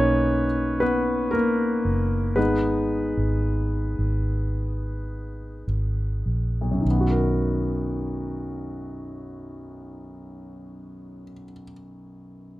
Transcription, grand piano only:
Already playing: A#3 C#4 D#4 C#5
0.80 B3 B4
1.31 A#3 A#4
2.36 G#3 B3 D#4 B4
6.61 B1
6.71 F#2
6.81 D#3
6.91 B3
7.01 F#4
7.10 A#4

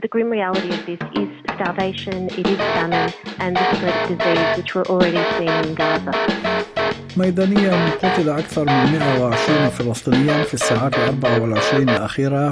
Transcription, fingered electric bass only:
1.80 F#1
2.12 F#1
2.60 E1
2.92 E1
3.24 muted fingered electric bass stroke
3.38 F#1
3.71 A1
4.03 A#1
4.35 F#1
4.85 muted fingered electric bass stroke
5.64 F#1
5.95 F#2
6.44 F#2
6.76 E1
6.91 F#1
7.24 F#1
7.72 E1
8.04 E1
8.36 muted fingered electric bass stroke
8.51 F#1
8.83 A#1
9.15 C#2
9.47 B1
9.96 muted fingered electric bass stroke
10.75 B2
11.08 B2
11.25 B2

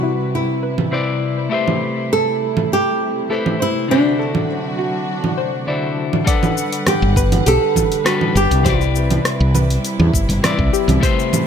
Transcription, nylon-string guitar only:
Already playing: F#4
0.35 E4
2.13 A4
2.73 G4
3.62 E4
3.91 D4
6.88 G4
7.48 A4
8.37 G4
8.66 E4

